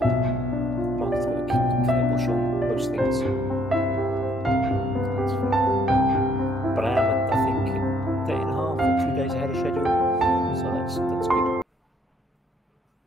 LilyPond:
\new Staff \with { instrumentName = "Grand piano" } { \time 4/4 \key c \major \tempo 4 = 82 << { e''4. d''8 g''8 e''4 d''8 | c''4 e''4 f''4. a''8 | g''4. e''8 a''8 r4. | f''4. g''8 a''4. c'''8 | } \\ { \tuplet 3/2 { b,,8 b,8 d'8 f'8 g'8 d'8 b,,8 b,8 d'8 f'8 g'8 d'8 } | \tuplet 3/2 { c,8 g,8 c'8 e'8 g'8 c'8 c,8 g,8 b8 g'8 b8 g8 } | \tuplet 3/2 { c,8 g,8 c'8 e'8 g'8 c'8 c,8 g,8 c'8 e'8 g'8 c'8 } | \tuplet 3/2 { f,8 c8 c'8 f'8 a'8 c'8 f,8 c8 c'8 f'8 a'8 c'8 } | } >> }